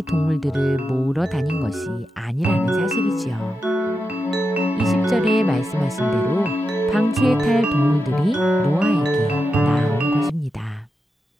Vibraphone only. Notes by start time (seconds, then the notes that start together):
0.07 C#4
0.55 F#4
0.79 C#4
1.26 A4
1.50 C#4
1.73 F#4
2.44 C#4
2.68 F#4
2.91 C#4
3.63 F#4
4.10 C#4
4.33 A4
4.56 C#4
4.80 C#4
5.04 F#4
5.27 C#4
5.98 F#4
6.46 C#4
6.69 A4
6.93 C#4
7.17 D4
7.40 A4
7.64 D4
8.34 F#4
8.82 D4
9.06 A4
9.30 C#4
9.53 D4
9.77 A4
10.01 D4